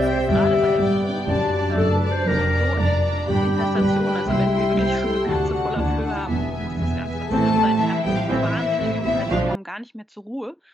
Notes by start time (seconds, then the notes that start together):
Already playing: C2 C3 E4 C5 E5
0.03 C4 E5 G5
0.11 G4 C5
0.27 G1 G2 B3 E5 G5
0.31 D5
0.46 D4
0.54 B3 D5 G5
0.62 B4
0.78 G1 G2 B3 D5 G5
0.96 B4
1.03 B3 D5 G5
1.12 G4
1.27 F#1 F#2 D4 D5 A5
1.45 D4
1.54 D4 D5 A5
1.62 D5
1.78 F#1 F#2 D4 A4 D5 A5
1.95 B4 D5
2.02 D4 D5 A5
2.11 A4 C5
2.27 F1 F2 D4 A#4 D5 A#5
2.44 D4
2.53 D4 D5 A#5
2.60 D5
2.78 F1 F2 D4 A#4 D5 A#5
2.94 D5
3.03 D4 D5 A#5
3.10 A#4
3.27 G1 G2 D4 G4 G5 B5
3.44 D4
3.53 D4 G5 B5
3.61 D5
3.77 G1 G2 D4 B4 G5 B5
3.94 D5
4.03 D4 G5 B5
4.11 B4
4.27 C2 C3 E4 E5 G5 C6
4.43 E4
4.53 E4 G5 C6
4.61 C5
4.77 C2 E4 C5 E5 G5 C6
4.94 C5
5.02 E4 A4 G5 C6
5.10 G4
5.17 G4
5.27 D2 D3 D4 F#4 F#5 A5
5.44 D4
5.53 D4 F#5 A5
5.60 A4
5.77 D2 D4 E4 D5 F#5 A5
5.94 A4
6.03 D4 F#5 A5
6.11 F#4
6.15 E4
6.27 E1 E2 E3 B3 D4 E5 G#5
6.46 E4
6.53 B3 E5 G#5
6.62 B4
6.79 E1 E2 B3 E5 G#5
6.96 B4
7.03 B3 E5 G#5
7.13 G#4
7.28 A1 A2 E3 A3 C4 A4 A5
7.43 E3
7.55 A1 C3 B3 C4
7.67 E4
7.78 E3 E4 B4 E5
7.92 C5
8.03 A1 C3 G3 B3 G4 E5 G5
8.16 F3 F4 F5 B5
8.29 A1 E3 C4 E4 E5
8.42 B5
8.55 E5
8.67 C5
8.79 A1 C3 A3 B4
8.92 E4
9.03 A1 C3 E3 B3 C4 E4 E5
9.17 E3
9.28 B1 B2 F3 D4 F4 F5
9.42 B3